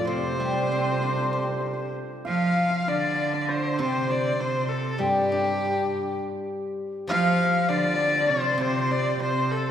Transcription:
Already playing: hammered dulcimer F4 A4 D5 F5
0.05 guzheng C3, cello C3, erhu C5, hammered dulcimer C5, dizi C5
0.18 hammered dulcimer C5
0.24 hammered dulcimer C5
0.32 hammered dulcimer C5
0.38 guzheng G3, hammered dulcimer C5
0.47 hammered dulcimer C5
0.54 hammered dulcimer C5
0.63 hammered dulcimer C5
0.69 guzheng C4, hammered dulcimer C5
0.78 hammered dulcimer C5
0.86 hammered dulcimer C5
0.93 hammered dulcimer C5
1.01 guzheng D4, hammered dulcimer C5
1.09 hammered dulcimer C5
1.17 hammered dulcimer C5
1.22 hammered dulcimer C5
1.30 guzheng G4, hammered dulcimer C5
1.38 hammered dulcimer C5
1.46 hammered dulcimer C5
1.52 hammered dulcimer C5
1.60 hammered dulcimer C5
1.67 hammered dulcimer C5
1.73 hammered dulcimer C5
2.25 cello F3, hammered dulcimer F5, erhu F5, dizi F5
2.70 hammered dulcimer F5
2.88 cello D3, hammered dulcimer D5, erhu D5, dizi D5
3.34 hammered dulcimer D5
3.42 erhu D5, dizi D5
3.49 hammered dulcimer C5, erhu C5, dizi C5
3.79 guzheng C3, cello C3, hammered dulcimer C5, erhu C5, dizi C5
4.10 hammered dulcimer D5, erhu D5
4.33 hammered dulcimer D5
4.40 cello C3, erhu C5, hammered dulcimer C5, dizi C5
4.69 erhu A4, dizi A4
4.94 dizi A4
4.98 cello G2, guzheng G3, erhu G4, hammered dulcimer G4, dizi G4
5.32 guzheng D4
7.07 guzheng F3, cello F3, erhu F5, hammered dulcimer F5, dizi F5
7.69 cello D3, dizi D5, erhu D5, hammered dulcimer D5
7.78 hammered dulcimer D5
7.84 hammered dulcimer D5
7.94 hammered dulcimer D5
7.99 hammered dulcimer D5
8.21 hammered dulcimer D5
8.26 cello C3, erhu C5, hammered dulcimer D5
8.35 hammered dulcimer D5
8.43 hammered dulcimer D5
8.53 hammered dulcimer D5
8.58 guzheng C3, cello C3, hammered dulcimer C5, erhu C5
8.62 dizi C5
8.91 hammered dulcimer D5, erhu D5
9.20 cello C3, hammered dulcimer C5, erhu C5, dizi C5
9.51 erhu A4, dizi A4

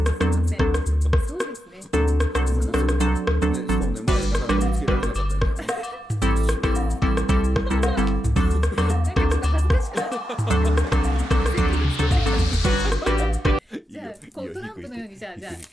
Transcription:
Already playing: sub bass D2
0.06 cross-stick, shaker
0.20 sub bass E2, synth pluck F#3 C4 D4 A4, cross-stick, shaker
0.32 shaker
0.47 shaker
0.59 sub bass D2, synth pluck F#3 C4 D4 A4, kick, cross-stick
0.74 cross-stick, shaker
0.86 sub bass D2, shaker
1.01 shaker
1.13 kick, cross-stick
1.28 shaker
1.40 cross-stick, shaker
1.55 shaker
1.82 shaker
1.93 sub bass D2, synth pluck F#3 C4 D4 A4, shaker
2.08 shaker
2.20 cross-stick, shaker
2.35 sub bass C2, synth pluck F#3 C4 D4 A4, cross-stick, shaker
2.47 shaker
2.62 shaker
2.74 sub bass C2, synth pluck F#3 C4 D4 A4, cross-stick, shaker
2.89 cross-stick, shaker
3.00 synth pluck F#3 C4 D4 A4, shaker
3.16 shaker
3.27 sub bass D2, cross-stick
3.42 sub bass D2, synth pluck F#3 C4 D4 A4, shaker
3.54 shaker
3.69 sub bass A1, synth pluck F#3 C4 D4 A4, shaker
3.81 sub bass F#1, shaker
3.96 shaker
4.08 sub bass G1, synth pluck G3 D4 F#4 B4, kick, crash, high agogo, shaker
4.22 shaker
4.35 cross-stick, shaker
4.49 sub bass A1, synth pluck G3 D4 F#4 B4, cross-stick, high agogo, shaker
4.61 low woodblock, shaker
4.76 shaker
4.88 sub bass G1, synth pluck G3 D4 F#4 B4, kick, cross-stick, high agogo
5.03 cross-stick, shaker
5.15 sub bass G1, high agogo, shaker
5.30 shaker
5.41 kick, cross-stick
5.56 shaker
5.68 cross-stick, low woodblock, shaker
5.83 high agogo, shaker
6.10 mid tom, shaker
6.22 sub bass A1, synth pluck G3 C4 E4 A4, high agogo, shaker
6.36 shaker
6.49 cross-stick, shaker
6.63 sub bass A1, synth pluck G3 C4 E4 A4, kick, cross-stick, high agogo, shaker
6.75 low woodblock, shaker
6.90 shaker
7.02 sub bass A1, synth pluck G3 C4 E4 A4, kick, high agogo
7.17 cross-stick, shaker
7.29 sub bass C2, synth pluck G3 C4 E4 A4, kick, high agogo, shaker
7.44 shaker
7.56 kick, cross-stick
7.70 sub bass C2, synth pluck G3 C4 E4 A4, shaker
7.83 cross-stick, low woodblock, shaker
7.97 sub bass G1, synth pluck G3 C4 E4 A4, high agogo, shaker
8.24 sub bass C2, mid tom, shaker
8.36 sub bass D2, synth pluck F#3 C4 D4 A4, kick, riser, high agogo, shaker
8.51 shaker
8.63 cross-stick, shaker
8.78 sub bass E2, synth pluck F#3 C4 D4 A4, cross-stick, high agogo, shaker
8.89 low woodblock, shaker
9.05 shaker
9.16 sub bass D2, synth pluck F#3 C4 D4 A4, kick, cross-stick, high agogo
9.31 cross-stick, shaker
9.43 sub bass D2, high agogo, shaker
9.58 shaker
9.70 kick, cross-stick
9.85 shaker
9.97 cross-stick, low woodblock, shaker
10.12 high agogo, shaker
10.39 mid tom, shaker
10.50 sub bass D2, synth pluck F#3 C4 D4 A4, high agogo, shaker
10.65 shaker
10.77 cross-stick, shaker
10.92 sub bass C2, synth pluck F#3 C4 D4 A4, kick, cross-stick, high agogo, shaker
11.04 low woodblock, shaker
11.19 shaker
11.30 sub bass C2, synth pluck F#3 C4 D4 A4, kick, cross-stick, high agogo, shaker
11.46 cross-stick, shaker
11.57 sub bass D2, synth pluck F#3 C4 D4 A4, kick, high tom, high agogo, shaker
11.73 shaker
11.85 mid tom
11.99 sub bass D2, synth pluck F#3 C4 D4 A4, mid tom, shaker
12.11 kick, mid tom, low woodblock, shaker
12.26 sub bass A1, synth pluck F#3 C4 D4 A4, high agogo, shaker
12.38 floor tom, shaker
12.53 sub bass F#1, floor tom, shaker
12.64 sub bass G1, horn section F#3 F#4, synth pluck G3 D4 F#4 B4, kick, crash, high agogo, shaker
12.79 shaker
12.92 cross-stick, shaker
13.06 sub bass A1, synth pluck G3 D4 F#4 B4, horn section G3 G4, cross-stick, high agogo, shaker
13.18 low woodblock, shaker
13.33 shaker
13.45 sub bass G1, synth pluck G3 D4 F#4 B4, horn section G3 G4, kick, cross-stick, high agogo

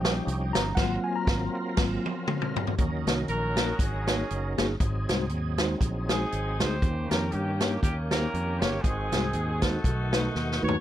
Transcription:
Already playing: fingered electric bass A#1, tine electric piano F3 G3 C#4 G5, tonewheel organ F3 C#4 D#4 G4
0.05 snare, closed hi-hat
0.27 fingered electric bass C2, closed hi-hat
0.53 fingered electric bass G1, tine electric piano A#5, snare, closed hi-hat
0.75 fingered electric bass G#1, tine electric piano F#3 A#3 C4 F4 F#5, tonewheel organ F#3 C4 F4 A#4, kick, snare, crash
1.04 tine electric piano G#5
1.16 tine electric piano A#5
1.27 fingered electric bass G#1, kick, snare
1.77 fingered electric bass G#1, tine electric piano F#3 A#3 C4 F4, kick, snare, crash
2.06 high tom
2.27 mid tom
2.42 mid tom
2.56 floor tom
2.67 floor tom
2.78 fingered electric bass D#2, tine electric piano D#3, tonewheel organ F#3 C#4 D#4 A#4, kick, closed hi-hat
3.07 fingered electric bass C2, tine electric piano A#3 D#4 F#4 C#5, snare, closed hi-hat
3.28 fingered electric bass A#1, horn section C#4 F#4 A#4, closed hi-hat
3.57 tine electric piano A#3 D#4 F#4 A#4, snare, closed hi-hat
3.79 fingered electric bass G#1, horn section C#4 G#4, kick, closed hi-hat
4.07 tine electric piano A#3 D#4 F#4 C#5, snare, closed hi-hat
4.30 fingered electric bass F#1, closed hi-hat
4.58 fingered electric bass G1, tine electric piano A#3 D#4 F#4 G#4, snare, closed hi-hat
4.80 fingered electric bass G#1, tine electric piano G#2, tonewheel organ F#3 C4 D#4 G#4, kick, closed hi-hat
5.09 fingered electric bass C2, tine electric piano G#3 D#4 F#4 C5, snare, closed hi-hat
5.29 fingered electric bass D#2, closed hi-hat
5.58 tine electric piano G#3 D#4 F#4 C5, snare, closed hi-hat
5.81 fingered electric bass A#1, kick, closed hi-hat
6.09 tine electric piano G#3 D#4 F#4 C5, horn section C4 D#4 G#4, snare, closed hi-hat
6.32 fingered electric bass G#1, closed hi-hat
6.60 fingered electric bass D2, tine electric piano G#3 D#4 F#4 G#4, horn section G4 C5, snare, closed hi-hat
6.82 fingered electric bass D#2, tine electric piano D#3, tonewheel organ D#3 A#3 C#4 G4, kick, closed hi-hat
7.10 fingered electric bass F2, tine electric piano A#3 D#4 G4 C#5, horn section A#4, snare, closed hi-hat
7.32 fingered electric bass G2, horn section A#3 C#4 G4, closed hi-hat
7.60 tine electric piano A#3 D#4 G4 C#5, snare, closed hi-hat
7.83 fingered electric bass D#2, horn section A#3 C#4 G4, kick, closed hi-hat
8.11 tine electric piano A#3 D#4 G4 C5, horn section C#4 G4 A#4, snare, closed hi-hat
8.34 fingered electric bass F2, closed hi-hat
8.61 fingered electric bass G1, tine electric piano A#3 D#4 G4 C#5, horn section C#5, snare, closed hi-hat
8.82 fingered electric bass G#1, tine electric piano G#2, tonewheel organ D#3 G#3 C4 F#4, horn section C4 D#4 G#4, kick, closed hi-hat
9.12 fingered electric bass C2, tine electric piano G#3 D#4 F#4 C5, snare, closed hi-hat
9.33 fingered electric bass D#2, closed hi-hat
9.62 tine electric piano G#3 D#4 F#4 C5, horn section D#4 F#4 A4, kick, snare, closed hi-hat
9.84 fingered electric bass B1, tine electric piano B2, tonewheel organ D#3 A3 B3 F4, kick, closed hi-hat
9.91 tonewheel organ F#4
10.13 tine electric piano A3 D#4 F#4 B4, snare, closed hi-hat
10.35 fingered electric bass D#2, snare
10.52 snare
10.62 fingered electric bass D#2, tine electric piano A3 D#4 F#4 B4, horn section C#5
10.68 floor tom

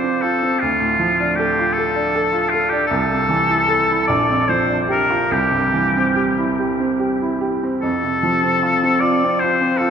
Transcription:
Already playing: grand piano F2 C3 F3 C4 F4, oboe C5
0.04 grand piano C4
0.21 grand piano F4, oboe A4
0.43 grand piano C4
0.60 grand piano D2, oboe F4
0.81 grand piano A2
1.00 grand piano F3
1.20 grand piano D4
1.35 oboe G4
1.39 grand piano A4
1.59 grand piano F4
1.73 oboe A4
1.78 grand piano A4
1.95 grand piano D4
2.15 grand piano A4
2.33 grand piano F4
2.49 oboe F4
2.54 grand piano A4
2.69 grand piano D4, oboe G4
2.87 grand piano C2, oboe A4
3.10 grand piano C3
3.29 grand piano E3
3.49 grand piano E4
3.69 grand piano A4
3.90 grand piano E4
4.07 grand piano A#1, oboe D5
4.30 grand piano F2
4.48 grand piano F3, oboe C5
4.69 grand piano D4
4.88 grand piano G4, oboe A#4
5.10 grand piano F4
5.31 grand piano C2, oboe G4
5.52 grand piano G2
5.72 grand piano E3
5.97 grand piano C4
6.16 grand piano G4
6.38 grand piano E4
6.59 grand piano G4
6.80 grand piano C4
7.00 grand piano G4
7.22 grand piano E4
7.41 grand piano G4
7.63 grand piano C4
7.82 grand piano F2, oboe A4
8.03 grand piano C3
8.23 grand piano F3
8.43 grand piano C4
8.63 grand piano F4
8.83 grand piano C4
9.00 grand piano F4, oboe D5
9.24 grand piano C4
9.39 grand piano F4, oboe C5
9.61 grand piano C4
9.77 grand piano F4, oboe A4

